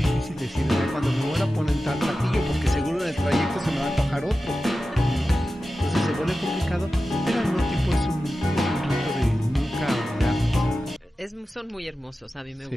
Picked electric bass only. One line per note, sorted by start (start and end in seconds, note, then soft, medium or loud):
0.04 0.18 B1 loud
0.56 0.67 D#2 medium
0.70 0.84 F#2 medium
1.03 1.17 B2 loud
1.36 1.60 A2 loud
2.20 2.30 B2 medium
2.52 2.63 D#2 medium
2.67 2.80 E2 loud
3.18 3.29 F#2 medium
3.33 3.46 F#2 medium
3.66 3.79 E3 loud
3.98 4.22 C#3 loud
4.97 5.10 B2 medium
5.15 5.25 D#2 medium
5.29 5.43 E2 loud
5.80 5.91 F#2 medium
5.95 6.09 G#2 medium
6.28 6.41 E3 medium
6.61 6.85 E2 loud
7.44 7.55 E3 loud
7.77 7.92 C2 medium
7.92 8.05 C#2 loud
8.43 8.53 F#2 medium
8.57 8.71 F#2 medium
8.90 9.04 C#3 medium
9.22 9.47 A2 loud
10.21 10.34 G#2 medium
10.39 10.50 A#1 medium
10.54 10.67 B1 medium